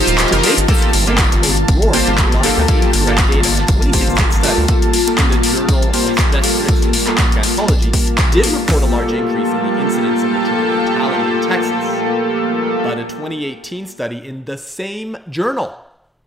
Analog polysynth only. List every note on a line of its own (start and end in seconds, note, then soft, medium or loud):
0.00 0.29 D#4 loud
0.00 0.29 F4 medium
0.00 0.29 G4 medium
0.00 0.29 C5 loud
0.32 0.53 D#4 medium
0.32 0.53 F4 medium
0.32 0.53 G4 medium
0.32 0.54 A#4 loud
0.68 0.90 A#3 medium
0.68 0.90 F4 medium
0.68 0.90 G4 medium
0.68 0.91 A4 loud
1.07 1.19 A#3 medium
1.07 1.19 F4 medium
1.07 1.20 G4 medium
1.07 1.20 A4 medium
1.93 2.16 A#3 medium
1.93 2.16 F4 medium
1.93 2.16 G4 medium
1.93 2.16 C5 medium
2.18 2.33 A#3 medium
2.18 2.33 F4 medium
2.18 2.33 G4 medium
2.18 2.33 A4 medium
2.43 2.66 A#3 medium
2.43 2.66 F4 medium
2.43 2.66 G4 medium
2.43 2.66 A4 medium
2.68 2.90 A#3 medium
2.68 2.90 F4 medium
2.68 2.90 G4 medium
2.68 2.91 A4 loud
3.07 3.19 A#3 medium
3.07 3.19 F4 medium
3.07 3.20 G4 medium
3.07 3.20 A4 medium
3.93 4.16 A#3 medium
3.93 4.16 F4 medium
3.93 4.16 G4 medium
3.93 4.16 C5 medium
4.19 4.33 A4 medium
4.43 4.66 A#3 medium
4.43 4.66 F4 medium
4.43 4.66 G4 medium
4.43 4.66 A4 medium
4.68 4.90 A#3 medium
4.68 4.90 F4 medium
4.68 4.90 G4 medium
4.68 4.91 A4 loud
5.07 5.19 A#3 medium
5.07 5.19 F4 medium
5.07 5.20 G4 medium
5.07 5.20 A4 medium
5.93 6.16 A#3 medium
5.93 6.16 F4 medium
5.93 6.16 G4 medium
5.93 6.16 C5 loud
6.18 6.33 A#3 medium
6.18 6.33 F4 medium
6.18 6.33 G4 medium
6.18 6.33 A4 medium
6.43 6.66 A#3 medium
6.43 6.66 F4 medium
6.43 6.66 G4 medium
6.43 6.66 A4 medium
6.68 6.90 A#3 loud
6.68 6.90 F4 medium
6.68 6.90 G4 medium
6.68 6.91 A4 loud
7.07 7.19 A#3 medium
7.07 7.19 F4 medium
7.07 7.20 G4 medium
7.07 7.20 A4 medium
7.93 8.29 A#3 medium
7.93 8.29 F4 medium
7.93 8.29 G4 medium
7.93 8.29 A#4 loud
8.32 8.53 A#3 medium
8.32 8.53 F4 medium
8.32 8.54 G4 medium
8.32 8.54 A4 medium
8.67 12.88 A#3 medium
8.67 12.89 F4 medium
8.67 12.90 G4 medium
8.67 12.90 A4 medium